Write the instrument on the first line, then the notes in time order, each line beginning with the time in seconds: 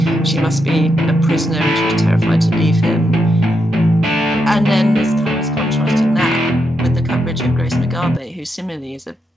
overdriven electric guitar
0.07 C#3 E3
0.38 C#3 E3
0.69 C#3 E3
0.98 C#3 E3
1.29 C#3 E3
1.60 A2 E3 A3
1.91 A2 E3
2.22 A2 E3
2.52 A2 E3
2.83 A2 E3
3.13 A2 E3
3.43 A2 E3
3.73 A2 E3
4.04 D3 A3 D4
4.35 D3 A3
4.66 D3 A3
4.96 D3 A3
5.27 D3 A3
5.57 D3 A3
5.87 D3 A3
6.18 E2 B2 E3
6.48 E2 B2
6.79 E2 B2
7.09 E2 B2
7.40 E2 B2
7.72 E2 B2
8.02 E2 B2